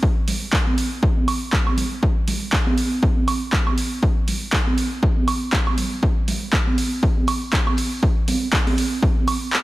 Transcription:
0.03 kick
0.28 open hi-hat, tambourine, low conga
0.41 tambourine
0.53 kick, clap
0.67 high conga
0.78 open hi-hat, tambourine
0.92 tambourine
1.03 kick
1.17 high conga
1.28 open hi-hat, high woodblock
1.43 tambourine
1.53 kick, clap
1.66 high conga, high woodblock
1.77 open hi-hat, tambourine, low conga
1.92 tambourine
2.03 kick
2.27 open hi-hat, tambourine, low conga
2.42 tambourine
2.53 kick, clap, tambourine
2.67 high conga
2.78 open hi-hat, tambourine
2.91 tambourine
3.03 kick
3.16 high conga
3.27 open hi-hat, tambourine, high woodblock
3.42 tambourine
3.52 kick, clap, tambourine
3.66 high conga, high woodblock
3.78 open hi-hat, tambourine
3.92 tambourine
4.03 kick
4.28 open hi-hat, tambourine, low conga
4.41 tambourine
4.52 kick, clap, tambourine
4.67 high conga
4.78 open hi-hat, tambourine
4.92 tambourine
5.03 kick
5.17 high conga
5.28 open hi-hat, tambourine, high woodblock
5.43 tambourine
5.53 kick, clap
5.67 high conga, high woodblock
5.78 open hi-hat, tambourine, low conga
5.91 tambourine
6.03 kick
6.27 open hi-hat, tambourine, low conga
6.43 tambourine
6.53 kick, clap
6.67 high conga
6.78 open hi-hat, tambourine
6.92 tambourine
7.03 kick
7.17 high conga
7.27 open hi-hat, tambourine, high woodblock
7.42 tambourine
7.53 kick, clap
7.66 high conga, high woodblock
7.77 open hi-hat, tambourine
7.92 tambourine
8.03 kick
8.28 open hi-hat, tambourine, high conga, low conga
8.42 tambourine
8.52 kick, clap, tambourine
8.67 open hi-hat, high conga
8.78 open hi-hat, tambourine
8.92 tambourine
9.03 kick
9.17 high conga
9.27 open hi-hat, tambourine, high woodblock
9.41 tambourine
9.53 clap

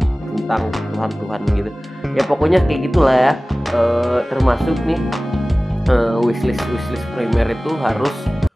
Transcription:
Already playing: C5 F5
0.01 C#2, kick, closed hi-hat
0.19 D#3 G#3 C4 C#4 F4
0.38 closed hi-hat
0.58 F2, clap
0.74 G#2, clap, closed hi-hat
0.94 closed hi-hat
1.11 closed hi-hat
1.47 G#2, kick, closed hi-hat
1.84 closed hi-hat
2.04 C#3
2.20 clap, closed hi-hat
2.41 F2
2.56 G#2 C#3 G#3 A#3 C4 F4, kick, closed hi-hat
2.94 A#1 C#3 C5 G#5, kick, closed hi-hat, crash
3.14 C#3 G#3 A#3 C4 F4
3.30 closed hi-hat
3.50 C#2, clap
3.67 F2 D#4, clap, closed hi-hat
4.03 C#4, closed hi-hat
4.40 F2 C4, kick, closed hi-hat
4.59 A#1 C#3 G#3 A#3 C4 F4
4.76 A#3, closed hi-hat
4.96 C#3 G#3 A#3 C4 F4, closed hi-hat
5.13 D#4, clap, closed hi-hat
5.33 C#2
5.50 G#1 F#4 D#5, kick, closed hi-hat
5.70 G#1
5.86 G#1, kick, closed hi-hat
6.05 C#3 F#3 G#3 A#3 D#4
6.23 closed hi-hat
6.43 C#2
6.59 D#2 D#4, clap, closed hi-hat
6.96 C#4, closed hi-hat
7.33 F#2 C4, kick, closed hi-hat
7.69 closed hi-hat
7.89 G#2, closed hi-hat
8.00 D#4
8.06 C#4, clap, closed hi-hat
8.26 G#1
8.42 D#2 C#3 F3 F#3 A#3 D#4 F5 F#5, kick, closed hi-hat

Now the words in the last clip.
tentang Tuhan Tuhan gitu. Ya pokoknya kayak gitulah ya. Eh, termasuk nih eh, wishlist wishlist primer itu harus